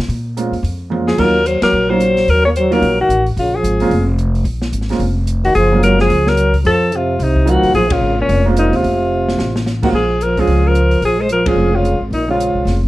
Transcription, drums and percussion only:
0.09 open hi-hat soft
0.37 closed hi-hat medium
0.53 open hi-hat soft
0.64 open hi-hat soft
0.92 high tom soft
1.08 snare medium
1.18 kick medium
1.18 crash medium
1.46 closed hi-hat medium
1.62 snare medium
1.62 ride medium
2.00 closed hi-hat soft
2.17 snare soft
2.17 open hi-hat soft
2.28 open hi-hat soft
2.56 closed hi-hat medium
2.72 open hi-hat soft
2.82 open hi-hat soft
3.10 closed hi-hat soft
3.26 open hi-hat soft
3.37 open hi-hat soft
3.64 closed hi-hat soft
3.80 open hi-hat soft
3.91 open hi-hat soft
4.18 closed hi-hat soft
4.35 open hi-hat soft
4.45 open hi-hat soft
4.62 snare medium
4.73 closed hi-hat soft
4.81 snare soft
4.89 snare soft
4.89 open hi-hat soft
5.00 open hi-hat soft
5.27 closed hi-hat medium
5.45 open hi-hat soft
5.55 open hi-hat soft
5.83 closed hi-hat soft
5.99 snare soft
6.10 open hi-hat soft
6.27 snare medium
6.37 closed hi-hat soft
6.54 kick medium
6.54 open hi-hat soft
6.65 open hi-hat soft
6.92 closed hi-hat medium
7.20 open hi-hat soft
7.36 kick medium
7.47 closed hi-hat medium
7.63 open hi-hat soft
7.74 open hi-hat soft
7.90 kick medium
7.90 ride medium
8.29 open hi-hat soft
8.56 closed hi-hat soft
8.73 open hi-hat soft
8.84 open hi-hat soft
9.28 snare medium
9.39 snare medium
9.56 snare medium
9.66 snare medium
9.83 kick medium
9.83 crash medium
10.21 closed hi-hat soft
10.37 kick soft
10.37 open hi-hat soft
10.47 open hi-hat soft
10.75 closed hi-hat soft
10.91 open hi-hat soft
11.02 open hi-hat soft
11.29 closed hi-hat medium
11.46 kick medium
11.46 ride medium
11.85 closed hi-hat soft
12.13 open hi-hat soft
12.40 closed hi-hat medium
12.67 snare soft
12.67 open hi-hat soft
12.84 kick soft

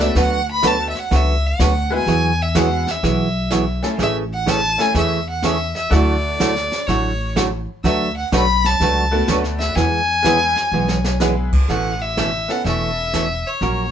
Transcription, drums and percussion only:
0.15 brush sweep soft
0.15 kick soft
0.15 snare soft
0.63 kick soft
0.63 snare medium
0.63 hi-hat pedal medium
0.95 snare soft
1.11 brush sweep soft
1.11 kick soft
1.11 snare soft
1.59 kick soft
1.59 snare medium
1.59 hi-hat pedal medium
2.07 brush sweep medium
2.07 kick soft
2.07 snare soft
2.55 kick soft
2.55 snare medium
2.55 hi-hat pedal medium
2.87 snare soft
3.03 brush sweep soft
3.03 kick soft
3.03 snare medium
3.51 kick soft
3.51 snare medium
3.51 hi-hat pedal medium
3.83 snare soft
3.99 brush sweep soft
3.99 kick soft
3.99 snare soft
4.47 kick soft
4.47 snare medium
4.47 hi-hat pedal medium
4.79 snare soft
4.94 brush sweep soft
4.94 kick soft
4.94 snare soft
5.43 kick soft
5.43 snare medium
5.43 hi-hat pedal medium
5.75 snare soft
5.91 brush sweep soft
5.91 kick soft
5.91 snare soft
6.40 kick soft
6.40 snare medium
6.40 hi-hat pedal medium
6.56 snare soft
6.72 snare soft
6.88 brush sweep medium
6.88 kick soft
6.88 snare soft
7.36 kick soft
7.36 snare medium
7.36 hi-hat pedal medium
7.84 brush sweep soft
7.84 kick soft
7.84 snare soft
8.32 kick soft
8.32 snare medium
8.32 hi-hat pedal medium
8.64 snare soft
8.80 brush sweep soft
8.80 kick soft
8.80 snare soft
9.28 kick soft
9.28 snare medium
9.28 hi-hat pedal medium
9.44 snare soft
9.60 snare soft
9.76 brush sweep soft
9.76 kick soft
9.76 snare soft
10.24 kick soft
10.24 snare medium
10.24 hi-hat pedal medium
10.56 snare soft
10.88 snare medium
11.04 snare medium
11.20 snare soft
11.20 hi-hat pedal medium
11.52 kick medium
11.52 crash medium
11.68 brush sweep soft
11.68 snare soft
12.17 kick soft
12.17 snare medium
12.17 hi-hat pedal medium
12.49 snare soft
12.65 brush sweep soft
12.65 kick soft
12.65 snare soft
13.13 kick soft
13.13 snare medium
13.13 hi-hat pedal medium
13.61 brush sweep soft
13.61 kick soft
13.61 snare soft

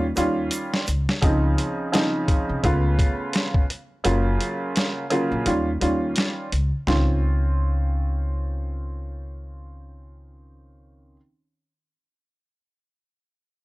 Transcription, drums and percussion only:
0.16 closed hi-hat medium
0.16 shaker medium
0.51 closed hi-hat medium
0.51 shaker medium
0.74 snare medium
0.87 closed hi-hat medium
0.87 shaker soft
1.09 snare medium
1.22 kick loud
1.22 closed hi-hat medium
1.58 closed hi-hat medium
1.94 snare loud
1.94 closed hi-hat medium
2.28 kick medium
2.28 closed hi-hat medium
2.64 kick medium
2.64 closed hi-hat medium
2.99 kick medium
2.99 closed hi-hat medium
3.33 snare loud
3.33 closed hi-hat medium
3.54 kick loud
3.70 closed hi-hat medium
4.05 closed hi-hat medium
4.41 closed hi-hat medium
4.76 snare loud
4.76 closed hi-hat medium
5.11 closed hi-hat medium
5.46 closed hi-hat medium
5.81 closed hi-hat medium
6.16 snare loud
6.16 closed hi-hat medium
6.52 closed hi-hat medium
6.87 snare loud
6.87 floor tom loud

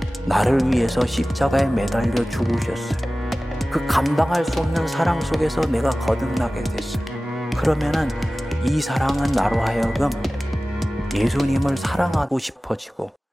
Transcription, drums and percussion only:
0.02 finger snap medium
0.02 kick loud
0.15 closed hi-hat loud
0.44 finger snap medium
0.44 kick loud
0.60 closed hi-hat medium
0.72 finger snap medium
0.72 kick loud
0.72 percussion blips medium
0.77 percussion blips medium
0.81 percussion blips medium
0.85 percussion blips soft
0.89 closed hi-hat loud
0.89 percussion blips soft
0.92 percussion blips soft
0.95 percussion blips soft
0.98 snare loud
0.98 percussion blips soft
1.01 kick loud
1.01 percussion blips medium
1.17 finger snap medium
1.17 closed hi-hat medium
1.24 closed hi-hat soft
1.30 kick loud
1.30 closed hi-hat soft
1.38 closed hi-hat soft
1.59 kick loud
1.59 closed hi-hat medium
1.88 closed hi-hat medium
2.04 kick loud
2.17 snare loud
2.33 kick medium
2.33 closed hi-hat medium
2.36 kick medium
2.39 kick medium
2.42 kick medium
2.46 kick medium
2.50 kick loud
2.54 kick loud
2.58 kick loud
2.62 finger snap medium
2.62 kick loud
2.62 closed hi-hat medium
2.90 kick loud
2.90 closed hi-hat soft
2.94 closed hi-hat soft
2.99 closed hi-hat soft
3.03 percussion blips medium
3.32 finger snap medium
3.32 kick loud
3.32 snare loud
3.32 closed hi-hat medium
3.32 percussion blips medium
3.42 percussion blips medium
3.51 percussion blips medium
3.61 finger snap medium
3.61 kick loud
3.61 closed hi-hat medium
3.90 kick loud
4.06 finger snap medium
4.06 closed hi-hat medium
4.19 kick loud
4.35 finger snap medium
4.35 closed hi-hat medium
4.47 snare medium
4.53 snare medium
4.57 snare loud
4.64 kick loud
4.76 kick loud
4.76 closed hi-hat medium
4.92 finger snap medium
4.92 closed hi-hat medium
5.05 kick loud
5.21 closed hi-hat medium
5.34 finger snap medium
5.34 kick loud
5.34 percussion blips medium
5.63 finger snap soft
5.63 kick loud
5.63 snare loud
5.63 closed hi-hat medium
5.63 percussion blips medium
5.92 closed hi-hat medium
6.08 finger snap medium
6.08 kick loud
6.37 finger snap soft
6.37 kick loud
6.37 closed hi-hat soft
6.66 kick loud
6.66 closed hi-hat medium
6.78 finger snap medium
6.78 snare loud
6.94 kick loud
6.94 closed hi-hat soft
7.07 finger snap medium
7.52 finger snap medium
7.65 kick loud
7.65 closed hi-hat medium
7.65 percussion blips loud
7.81 finger snap medium
7.94 kick loud
7.94 snare loud
8.10 closed hi-hat soft
8.22 finger snap medium
8.22 kick loud
8.39 closed hi-hat medium
8.51 finger snap medium
8.67 kick loud
8.67 closed hi-hat soft
8.96 finger snap medium
8.96 kick loud
9.09 snare loud
9.09 closed hi-hat soft
9.14 closed hi-hat soft
9.19 closed hi-hat soft
9.25 finger snap medium
9.25 kick loud
9.25 closed hi-hat medium
9.28 closed hi-hat medium
9.34 closed hi-hat medium
9.38 closed hi-hat medium
9.54 kick loud
9.67 finger snap medium
9.83 closed hi-hat medium
9.96 finger snap medium
9.96 kick loud
9.96 percussion blips loud
10.12 closed hi-hat medium
10.24 kick loud
10.24 snare loud
10.24 percussion blips soft
10.30 percussion blips medium
10.34 percussion blips medium
10.41 finger snap medium
10.41 closed hi-hat medium
10.53 kick loud
10.82 kick loud
10.82 closed hi-hat medium
11.11 finger snap medium
11.11 closed hi-hat medium
11.16 finger snap medium
11.21 finger snap medium
11.27 finger snap soft
11.27 kick loud
11.30 finger snap soft
11.36 finger snap soft
11.40 finger snap medium
11.40 snare loud
11.56 kick loud
11.56 closed hi-hat soft
11.62 closed hi-hat soft
11.69 closed hi-hat soft
11.77 closed hi-hat soft
11.85 finger snap medium
11.85 kick loud
11.85 closed hi-hat medium
12.14 kick loud
12.14 closed hi-hat medium

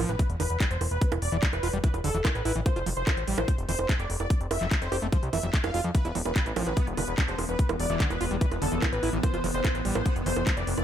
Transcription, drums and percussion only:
0.09 closed hi-hat soft
0.19 kick loud
0.19 closed hi-hat medium
0.30 closed hi-hat soft
0.40 open hi-hat loud
0.40 high bongo soft
0.50 closed hi-hat soft
0.60 kick loud
0.60 clap loud
0.60 closed hi-hat loud
0.71 closed hi-hat soft
0.81 open hi-hat medium
0.81 high bongo soft
0.91 closed hi-hat soft
1.01 kick loud
1.01 closed hi-hat loud
1.12 closed hi-hat soft
1.12 high bongo medium
1.22 open hi-hat loud
1.32 closed hi-hat soft
1.43 kick loud
1.43 clap loud
1.43 closed hi-hat medium
1.53 closed hi-hat soft
1.53 high bongo soft
1.63 open hi-hat medium
1.73 closed hi-hat soft
1.84 kick loud
1.84 closed hi-hat medium
1.94 closed hi-hat soft
1.94 high bongo soft
2.04 open hi-hat loud
2.15 closed hi-hat soft
2.25 kick loud
2.25 clap loud
2.25 closed hi-hat loud
2.25 high bongo medium
2.35 closed hi-hat soft
2.45 open hi-hat loud
2.66 kick loud
2.66 closed hi-hat loud
2.66 high bongo soft
2.76 closed hi-hat soft
2.86 open hi-hat loud
2.97 closed hi-hat soft
3.07 kick loud
3.07 clap loud
3.07 closed hi-hat medium
3.07 high bongo soft
3.17 closed hi-hat soft
3.28 open hi-hat loud
3.38 high bongo medium
3.48 kick loud
3.48 closed hi-hat medium
3.58 closed hi-hat soft
3.69 open hi-hat loud
3.79 high bongo soft
3.89 kick loud
3.89 clap loud
3.89 closed hi-hat medium
3.99 closed hi-hat soft
4.10 open hi-hat loud
4.20 closed hi-hat soft
4.20 high bongo soft
4.30 kick loud
4.30 closed hi-hat medium
4.41 closed hi-hat soft
4.51 open hi-hat loud
4.51 high bongo medium
4.61 clap soft
4.61 closed hi-hat soft
4.71 kick loud
4.71 clap loud
4.71 closed hi-hat medium
4.82 closed hi-hat soft
4.92 open hi-hat loud
4.92 high bongo soft
5.02 closed hi-hat soft
5.12 kick loud
5.12 closed hi-hat medium
5.23 closed hi-hat soft
5.33 open hi-hat loud
5.33 high bongo soft
5.43 closed hi-hat soft
5.54 kick loud
5.54 clap loud
5.54 closed hi-hat medium
5.64 closed hi-hat soft
5.64 high bongo medium
5.74 open hi-hat loud
5.84 closed hi-hat soft
5.95 kick loud
5.95 closed hi-hat medium
6.05 closed hi-hat soft
6.15 open hi-hat loud
6.25 closed hi-hat soft
6.25 high bongo soft
6.36 kick loud
6.36 clap loud
6.36 closed hi-hat medium
6.46 closed hi-hat soft
6.56 open hi-hat medium
6.56 high bongo medium
6.67 closed hi-hat soft
6.77 kick loud
6.77 closed hi-hat medium
6.87 closed hi-hat soft
6.97 open hi-hat loud
6.97 high bongo soft
7.08 closed hi-hat soft
7.18 kick loud
7.18 clap loud
7.18 closed hi-hat medium
7.28 closed hi-hat soft
7.38 open hi-hat medium
7.38 high bongo soft
7.49 closed hi-hat soft
7.59 kick loud
7.59 closed hi-hat loud
7.69 closed hi-hat soft
7.69 high bongo medium
7.80 open hi-hat loud
8.00 kick loud
8.00 clap loud
8.00 closed hi-hat medium
8.10 closed hi-hat soft
8.10 high bongo soft
8.21 open hi-hat medium
8.31 closed hi-hat soft
8.41 kick loud
8.41 closed hi-hat medium
8.51 closed hi-hat soft
8.51 high bongo soft
8.62 open hi-hat loud
8.72 closed hi-hat soft
8.82 kick loud
8.82 clap loud
8.82 closed hi-hat medium
8.82 high bongo medium
8.93 closed hi-hat soft
9.03 open hi-hat medium
9.13 closed hi-hat soft
9.23 kick loud
9.23 closed hi-hat loud
9.23 high bongo soft
9.34 closed hi-hat soft
9.44 open hi-hat loud
9.54 closed hi-hat soft
9.64 kick loud
9.64 clap loud
9.64 closed hi-hat medium
9.64 high bongo soft
9.75 closed hi-hat soft
9.85 open hi-hat medium
9.95 closed hi-hat soft
9.95 high bongo medium
10.06 kick loud
10.06 closed hi-hat medium
10.16 closed hi-hat soft
10.26 open hi-hat loud
10.36 closed hi-hat soft
10.36 high bongo soft
10.47 kick loud
10.47 clap loud
10.47 closed hi-hat loud
10.57 closed hi-hat soft
10.67 open hi-hat medium
10.78 closed hi-hat soft
10.78 high bongo soft

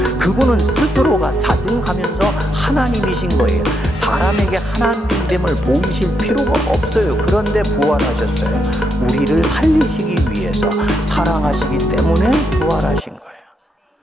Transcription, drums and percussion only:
0.05 cross-stick medium
0.05 closed hi-hat medium
0.23 closed hi-hat medium
0.23 shaker soft
0.41 cross-stick medium
0.41 closed hi-hat medium
0.59 closed hi-hat medium
0.69 cross-stick medium
0.77 snare loud
0.77 closed hi-hat medium
0.87 shaker medium
0.95 kick loud
0.95 closed hi-hat medium
1.05 cross-stick medium
1.05 shaker soft
1.23 shaker medium
1.50 kick loud
1.50 cross-stick medium
1.50 closed hi-hat medium
1.68 cross-stick medium
1.68 closed hi-hat medium
1.68 shaker soft
1.86 closed hi-hat medium
2.04 cross-stick medium
2.04 closed hi-hat medium
2.22 snare loud
2.22 closed hi-hat medium
2.40 cross-stick medium
2.40 closed hi-hat medium
2.58 closed hi-hat medium
2.67 cross-stick medium
2.67 shaker medium
2.86 shaker medium
2.94 closed hi-hat medium
3.03 cross-stick medium
3.08 cross-stick medium
3.12 cross-stick medium
3.12 closed hi-hat medium
3.12 shaker soft
3.17 cross-stick soft
3.30 closed hi-hat medium
3.40 cross-stick medium
3.48 closed hi-hat medium
3.67 cross-stick medium
3.67 snare loud
3.67 closed hi-hat medium
3.76 shaker medium
3.84 kick loud
3.84 closed hi-hat medium
3.94 shaker soft
4.03 cross-stick medium
4.03 closed hi-hat medium
4.12 shaker medium
4.21 closed hi-hat soft
4.39 kick loud
4.39 closed hi-hat medium
4.48 cross-stick medium
4.57 closed hi-hat medium
4.57 shaker soft
4.75 closed hi-hat medium
4.84 cross-stick medium
4.93 closed hi-hat medium
5.11 snare loud
5.11 closed hi-hat medium
5.20 cross-stick medium
5.29 closed hi-hat medium
5.47 cross-stick medium
5.47 closed hi-hat medium
5.57 shaker medium
5.75 shaker medium
5.83 cross-stick medium
5.83 closed hi-hat medium
6.02 closed hi-hat medium
6.02 shaker soft
6.19 cross-stick medium
6.19 closed hi-hat medium
6.38 closed hi-hat medium
6.47 cross-stick medium
6.56 snare loud
6.56 closed hi-hat medium
6.65 shaker medium
6.74 kick loud
6.74 closed hi-hat medium
6.83 cross-stick medium
6.83 shaker soft
6.92 closed hi-hat medium
7.01 shaker medium
7.19 cross-stick medium
7.28 kick loud
7.28 closed hi-hat medium
7.46 cross-stick soft
7.46 closed hi-hat medium
7.46 shaker soft
7.64 closed hi-hat medium
7.82 cross-stick medium
7.82 closed hi-hat medium
8.01 snare loud
8.01 closed hi-hat medium
8.19 cross-stick soft
8.19 closed hi-hat medium
8.37 closed hi-hat medium
8.46 cross-stick medium
8.46 shaker medium
8.64 shaker medium
8.73 closed hi-hat medium
8.82 cross-stick medium
8.91 closed hi-hat medium
8.91 shaker soft
9.09 closed hi-hat medium
9.18 cross-stick medium
9.27 closed hi-hat medium
9.45 cross-stick medium
9.45 snare loud
9.45 closed hi-hat medium
9.54 shaker medium
9.63 kick loud
9.63 closed hi-hat medium
9.72 shaker soft
9.81 cross-stick medium
9.81 closed hi-hat medium
9.90 shaker medium
9.99 closed hi-hat soft
10.17 kick loud
10.17 closed hi-hat medium
10.27 cross-stick medium
10.35 closed hi-hat medium
10.35 shaker soft
10.53 closed hi-hat medium
10.63 cross-stick medium
10.71 closed hi-hat medium
10.90 snare loud
10.90 closed hi-hat medium
10.99 cross-stick medium
11.07 closed hi-hat medium
11.25 cross-stick medium
11.25 closed hi-hat medium
11.35 shaker medium
11.53 shaker medium
11.62 cross-stick medium
11.62 closed hi-hat medium
11.80 closed hi-hat medium
11.80 shaker soft
11.98 cross-stick medium
11.98 closed hi-hat medium
12.16 closed hi-hat medium
12.25 cross-stick medium
12.34 snare loud
12.34 closed hi-hat medium
12.43 shaker medium
12.52 kick loud
12.52 closed hi-hat medium
12.61 cross-stick medium
12.61 shaker soft
12.70 closed hi-hat medium
12.79 shaker medium
12.98 cross-stick medium

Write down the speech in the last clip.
그분은 스스로가 자증하면서 하나님이신 거예요. 사람에게 하나님됨을 보이실 필요가 없어요. 그런데 부활하셨어요. 우리를 살리시기 위해서 사랑하시기 때문에 부활하신 거예요.